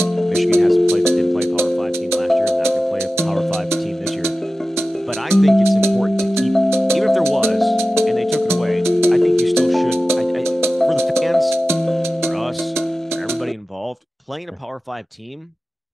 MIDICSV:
0, 0, Header, 1, 3, 480
1, 0, Start_track
1, 0, Tempo, 354400
1, 1430, Time_signature, 12, 3, 24, 8
1, 18324, End_track
2, 0, Start_track
2, 0, Title_t, "Kalimba"
2, 0, Program_c, 0, 108
2, 0, Note_on_c, 0, 53, 84
2, 0, Note_on_c, 0, 69, 66
2, 221, Note_off_c, 0, 69, 0
2, 238, Note_on_c, 0, 69, 69
2, 468, Note_on_c, 0, 65, 63
2, 475, Note_off_c, 0, 53, 0
2, 688, Note_off_c, 0, 65, 0
2, 704, Note_on_c, 0, 65, 92
2, 928, Note_off_c, 0, 69, 0
2, 944, Note_on_c, 0, 69, 70
2, 1187, Note_off_c, 0, 65, 0
2, 1424, Note_on_c, 0, 72, 75
2, 1425, Note_on_c, 0, 60, 80
2, 1666, Note_off_c, 0, 69, 0
2, 1907, Note_off_c, 0, 60, 0
2, 2134, Note_off_c, 0, 72, 0
2, 2151, Note_on_c, 0, 72, 90
2, 2629, Note_off_c, 0, 72, 0
2, 2878, Note_on_c, 0, 72, 82
2, 3113, Note_on_c, 0, 76, 72
2, 3341, Note_off_c, 0, 72, 0
2, 3357, Note_on_c, 0, 72, 68
2, 3580, Note_off_c, 0, 72, 0
2, 3597, Note_on_c, 0, 72, 87
2, 3830, Note_off_c, 0, 76, 0
2, 4071, Note_off_c, 0, 72, 0
2, 4314, Note_on_c, 0, 52, 85
2, 4317, Note_on_c, 0, 64, 68
2, 4560, Note_on_c, 0, 72, 72
2, 4790, Note_off_c, 0, 52, 0
2, 5014, Note_off_c, 0, 64, 0
2, 5031, Note_on_c, 0, 64, 87
2, 5273, Note_off_c, 0, 72, 0
2, 5486, Note_off_c, 0, 64, 0
2, 5502, Note_on_c, 0, 64, 71
2, 5729, Note_off_c, 0, 64, 0
2, 5745, Note_on_c, 0, 64, 84
2, 5986, Note_on_c, 0, 67, 62
2, 6216, Note_off_c, 0, 64, 0
2, 6232, Note_on_c, 0, 64, 65
2, 6450, Note_off_c, 0, 64, 0
2, 6466, Note_on_c, 0, 64, 80
2, 6685, Note_off_c, 0, 67, 0
2, 6701, Note_on_c, 0, 67, 60
2, 6946, Note_off_c, 0, 64, 0
2, 7173, Note_off_c, 0, 67, 0
2, 7186, Note_on_c, 0, 55, 84
2, 7189, Note_on_c, 0, 67, 67
2, 7420, Note_on_c, 0, 76, 67
2, 7667, Note_off_c, 0, 55, 0
2, 7880, Note_off_c, 0, 67, 0
2, 7896, Note_on_c, 0, 67, 86
2, 8144, Note_off_c, 0, 76, 0
2, 8366, Note_off_c, 0, 67, 0
2, 8383, Note_on_c, 0, 67, 72
2, 8628, Note_on_c, 0, 60, 84
2, 8866, Note_off_c, 0, 67, 0
2, 8872, Note_on_c, 0, 76, 64
2, 9108, Note_off_c, 0, 60, 0
2, 9115, Note_on_c, 0, 72, 69
2, 9332, Note_off_c, 0, 72, 0
2, 9348, Note_on_c, 0, 72, 93
2, 9569, Note_off_c, 0, 76, 0
2, 9585, Note_on_c, 0, 76, 72
2, 9829, Note_off_c, 0, 72, 0
2, 10062, Note_on_c, 0, 69, 67
2, 10064, Note_on_c, 0, 57, 89
2, 10308, Note_off_c, 0, 76, 0
2, 10308, Note_on_c, 0, 77, 70
2, 10547, Note_off_c, 0, 57, 0
2, 10774, Note_off_c, 0, 69, 0
2, 10790, Note_on_c, 0, 69, 93
2, 11030, Note_off_c, 0, 77, 0
2, 11258, Note_off_c, 0, 69, 0
2, 11275, Note_on_c, 0, 69, 67
2, 11513, Note_on_c, 0, 53, 89
2, 11744, Note_off_c, 0, 69, 0
2, 11760, Note_on_c, 0, 69, 70
2, 11992, Note_off_c, 0, 53, 0
2, 11996, Note_on_c, 0, 65, 64
2, 12219, Note_off_c, 0, 65, 0
2, 12235, Note_on_c, 0, 65, 86
2, 12466, Note_off_c, 0, 69, 0
2, 12483, Note_on_c, 0, 69, 71
2, 12714, Note_off_c, 0, 65, 0
2, 12959, Note_on_c, 0, 60, 88
2, 12960, Note_on_c, 0, 72, 80
2, 13196, Note_on_c, 0, 81, 75
2, 13198, Note_off_c, 0, 69, 0
2, 13436, Note_off_c, 0, 60, 0
2, 13659, Note_off_c, 0, 72, 0
2, 13676, Note_on_c, 0, 72, 92
2, 13915, Note_off_c, 0, 81, 0
2, 14149, Note_off_c, 0, 72, 0
2, 14165, Note_on_c, 0, 72, 65
2, 14382, Note_off_c, 0, 72, 0
2, 14398, Note_on_c, 0, 72, 90
2, 14636, Note_on_c, 0, 76, 67
2, 14863, Note_off_c, 0, 72, 0
2, 14879, Note_on_c, 0, 72, 68
2, 15104, Note_off_c, 0, 72, 0
2, 15121, Note_on_c, 0, 72, 90
2, 15343, Note_off_c, 0, 76, 0
2, 15359, Note_on_c, 0, 76, 69
2, 15597, Note_off_c, 0, 72, 0
2, 15841, Note_on_c, 0, 64, 75
2, 15842, Note_on_c, 0, 52, 82
2, 16077, Note_off_c, 0, 76, 0
2, 16082, Note_on_c, 0, 72, 67
2, 16318, Note_off_c, 0, 52, 0
2, 16545, Note_off_c, 0, 64, 0
2, 16561, Note_on_c, 0, 64, 85
2, 16799, Note_off_c, 0, 72, 0
2, 17033, Note_off_c, 0, 64, 0
2, 17049, Note_on_c, 0, 64, 67
2, 17270, Note_off_c, 0, 64, 0
2, 17287, Note_on_c, 0, 64, 91
2, 17747, Note_off_c, 0, 64, 0
2, 17763, Note_on_c, 0, 64, 69
2, 17984, Note_off_c, 0, 64, 0
2, 18001, Note_on_c, 0, 64, 78
2, 18249, Note_on_c, 0, 67, 66
2, 18324, Note_off_c, 0, 64, 0
2, 18324, Note_off_c, 0, 67, 0
2, 18324, End_track
3, 0, Start_track
3, 0, Title_t, "Drums"
3, 0, Note_on_c, 9, 70, 78
3, 129, Note_off_c, 9, 70, 0
3, 475, Note_on_c, 9, 70, 58
3, 611, Note_off_c, 9, 70, 0
3, 717, Note_on_c, 9, 70, 70
3, 853, Note_off_c, 9, 70, 0
3, 1201, Note_on_c, 9, 70, 66
3, 1336, Note_off_c, 9, 70, 0
3, 1441, Note_on_c, 9, 70, 75
3, 1577, Note_off_c, 9, 70, 0
3, 1917, Note_on_c, 9, 70, 60
3, 2053, Note_off_c, 9, 70, 0
3, 2147, Note_on_c, 9, 70, 78
3, 2282, Note_off_c, 9, 70, 0
3, 2628, Note_on_c, 9, 70, 57
3, 2763, Note_off_c, 9, 70, 0
3, 2867, Note_on_c, 9, 70, 79
3, 3003, Note_off_c, 9, 70, 0
3, 3345, Note_on_c, 9, 70, 60
3, 3481, Note_off_c, 9, 70, 0
3, 3588, Note_on_c, 9, 70, 72
3, 3723, Note_off_c, 9, 70, 0
3, 4069, Note_on_c, 9, 70, 59
3, 4204, Note_off_c, 9, 70, 0
3, 4305, Note_on_c, 9, 70, 78
3, 4440, Note_off_c, 9, 70, 0
3, 4784, Note_on_c, 9, 70, 54
3, 4919, Note_off_c, 9, 70, 0
3, 5028, Note_on_c, 9, 70, 72
3, 5164, Note_off_c, 9, 70, 0
3, 5510, Note_on_c, 9, 70, 61
3, 5645, Note_off_c, 9, 70, 0
3, 5750, Note_on_c, 9, 70, 70
3, 5886, Note_off_c, 9, 70, 0
3, 6461, Note_on_c, 9, 70, 63
3, 6596, Note_off_c, 9, 70, 0
3, 6946, Note_on_c, 9, 70, 60
3, 7081, Note_off_c, 9, 70, 0
3, 7187, Note_on_c, 9, 70, 74
3, 7322, Note_off_c, 9, 70, 0
3, 7661, Note_on_c, 9, 70, 56
3, 7797, Note_off_c, 9, 70, 0
3, 7901, Note_on_c, 9, 70, 74
3, 8036, Note_off_c, 9, 70, 0
3, 8383, Note_on_c, 9, 70, 57
3, 8519, Note_off_c, 9, 70, 0
3, 8623, Note_on_c, 9, 70, 83
3, 8758, Note_off_c, 9, 70, 0
3, 9105, Note_on_c, 9, 70, 63
3, 9240, Note_off_c, 9, 70, 0
3, 9345, Note_on_c, 9, 70, 75
3, 9480, Note_off_c, 9, 70, 0
3, 9830, Note_on_c, 9, 70, 67
3, 9965, Note_off_c, 9, 70, 0
3, 10067, Note_on_c, 9, 70, 82
3, 10202, Note_off_c, 9, 70, 0
3, 10547, Note_on_c, 9, 70, 66
3, 10683, Note_off_c, 9, 70, 0
3, 10798, Note_on_c, 9, 70, 81
3, 10933, Note_off_c, 9, 70, 0
3, 11270, Note_on_c, 9, 70, 68
3, 11405, Note_off_c, 9, 70, 0
3, 11514, Note_on_c, 9, 70, 80
3, 11650, Note_off_c, 9, 70, 0
3, 11989, Note_on_c, 9, 70, 63
3, 12124, Note_off_c, 9, 70, 0
3, 12233, Note_on_c, 9, 70, 75
3, 12368, Note_off_c, 9, 70, 0
3, 12711, Note_on_c, 9, 70, 58
3, 12847, Note_off_c, 9, 70, 0
3, 12956, Note_on_c, 9, 70, 75
3, 13092, Note_off_c, 9, 70, 0
3, 13434, Note_on_c, 9, 70, 58
3, 13570, Note_off_c, 9, 70, 0
3, 13675, Note_on_c, 9, 70, 79
3, 13811, Note_off_c, 9, 70, 0
3, 14161, Note_on_c, 9, 70, 62
3, 14297, Note_off_c, 9, 70, 0
3, 14401, Note_on_c, 9, 70, 81
3, 14536, Note_off_c, 9, 70, 0
3, 14875, Note_on_c, 9, 70, 58
3, 15011, Note_off_c, 9, 70, 0
3, 15115, Note_on_c, 9, 70, 66
3, 15251, Note_off_c, 9, 70, 0
3, 15597, Note_on_c, 9, 70, 60
3, 15733, Note_off_c, 9, 70, 0
3, 15838, Note_on_c, 9, 70, 77
3, 15973, Note_off_c, 9, 70, 0
3, 16315, Note_on_c, 9, 70, 55
3, 16450, Note_off_c, 9, 70, 0
3, 16563, Note_on_c, 9, 70, 73
3, 16698, Note_off_c, 9, 70, 0
3, 17043, Note_on_c, 9, 70, 58
3, 17179, Note_off_c, 9, 70, 0
3, 17283, Note_on_c, 9, 70, 74
3, 17418, Note_off_c, 9, 70, 0
3, 17761, Note_on_c, 9, 70, 53
3, 17896, Note_off_c, 9, 70, 0
3, 18001, Note_on_c, 9, 70, 62
3, 18137, Note_off_c, 9, 70, 0
3, 18324, End_track
0, 0, End_of_file